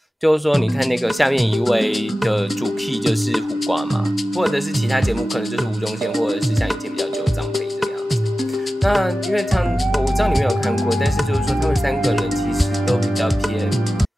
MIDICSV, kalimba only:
0, 0, Header, 1, 2, 480
1, 0, Start_track
1, 0, Tempo, 560748
1, 461, Time_signature, 4, 2, 24, 8
1, 12030, End_track
2, 0, Start_track
2, 0, Title_t, "Kalimba"
2, 0, Program_c, 0, 108
2, 461, Note_on_c, 0, 53, 68
2, 574, Note_off_c, 0, 53, 0
2, 583, Note_on_c, 0, 59, 64
2, 694, Note_off_c, 0, 59, 0
2, 1307, Note_on_c, 0, 67, 68
2, 1410, Note_off_c, 0, 67, 0
2, 1424, Note_on_c, 0, 56, 72
2, 1536, Note_off_c, 0, 56, 0
2, 1550, Note_on_c, 0, 59, 68
2, 1657, Note_off_c, 0, 59, 0
2, 1787, Note_on_c, 0, 55, 65
2, 2130, Note_off_c, 0, 55, 0
2, 2141, Note_on_c, 0, 62, 65
2, 2254, Note_off_c, 0, 62, 0
2, 2266, Note_on_c, 0, 67, 65
2, 2609, Note_off_c, 0, 67, 0
2, 2619, Note_on_c, 0, 62, 92
2, 2740, Note_off_c, 0, 62, 0
2, 2860, Note_on_c, 0, 62, 74
2, 2980, Note_off_c, 0, 62, 0
2, 3340, Note_on_c, 0, 55, 71
2, 3460, Note_off_c, 0, 55, 0
2, 3467, Note_on_c, 0, 62, 67
2, 3576, Note_off_c, 0, 62, 0
2, 3821, Note_on_c, 0, 55, 72
2, 4290, Note_off_c, 0, 55, 0
2, 4300, Note_on_c, 0, 55, 73
2, 4414, Note_off_c, 0, 55, 0
2, 4427, Note_on_c, 0, 63, 69
2, 4535, Note_off_c, 0, 63, 0
2, 5145, Note_on_c, 0, 74, 75
2, 5249, Note_off_c, 0, 74, 0
2, 5258, Note_on_c, 0, 62, 80
2, 5373, Note_off_c, 0, 62, 0
2, 5384, Note_on_c, 0, 63, 72
2, 5494, Note_off_c, 0, 63, 0
2, 5622, Note_on_c, 0, 60, 66
2, 5967, Note_off_c, 0, 60, 0
2, 5978, Note_on_c, 0, 67, 75
2, 6093, Note_off_c, 0, 67, 0
2, 6103, Note_on_c, 0, 74, 76
2, 6448, Note_off_c, 0, 74, 0
2, 6458, Note_on_c, 0, 67, 95
2, 6579, Note_off_c, 0, 67, 0
2, 6702, Note_on_c, 0, 67, 81
2, 6821, Note_off_c, 0, 67, 0
2, 7182, Note_on_c, 0, 60, 79
2, 7301, Note_off_c, 0, 60, 0
2, 7306, Note_on_c, 0, 67, 68
2, 7415, Note_off_c, 0, 67, 0
2, 7661, Note_on_c, 0, 60, 76
2, 8130, Note_off_c, 0, 60, 0
2, 8140, Note_on_c, 0, 53, 76
2, 8254, Note_off_c, 0, 53, 0
2, 8266, Note_on_c, 0, 59, 68
2, 8375, Note_off_c, 0, 59, 0
2, 8985, Note_on_c, 0, 67, 73
2, 9089, Note_off_c, 0, 67, 0
2, 9102, Note_on_c, 0, 56, 79
2, 9215, Note_off_c, 0, 56, 0
2, 9226, Note_on_c, 0, 59, 71
2, 9335, Note_off_c, 0, 59, 0
2, 9468, Note_on_c, 0, 55, 72
2, 9810, Note_off_c, 0, 55, 0
2, 9820, Note_on_c, 0, 62, 69
2, 9934, Note_off_c, 0, 62, 0
2, 9949, Note_on_c, 0, 67, 75
2, 10291, Note_off_c, 0, 67, 0
2, 10305, Note_on_c, 0, 62, 94
2, 10422, Note_off_c, 0, 62, 0
2, 10545, Note_on_c, 0, 62, 84
2, 10663, Note_off_c, 0, 62, 0
2, 11023, Note_on_c, 0, 55, 80
2, 11142, Note_off_c, 0, 55, 0
2, 11150, Note_on_c, 0, 62, 74
2, 11257, Note_off_c, 0, 62, 0
2, 11503, Note_on_c, 0, 55, 76
2, 11971, Note_off_c, 0, 55, 0
2, 11984, Note_on_c, 0, 55, 84
2, 12030, Note_off_c, 0, 55, 0
2, 12030, End_track
0, 0, End_of_file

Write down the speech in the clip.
就是说你看那个下面一位的主 key 就是胡瓜嘛，或者是其他节目可能就是吴宗宪，或者是像以前比较久的张飞这个样子。那因为像我知道你没有看过，但是就是说他们三个人其实都比较偏，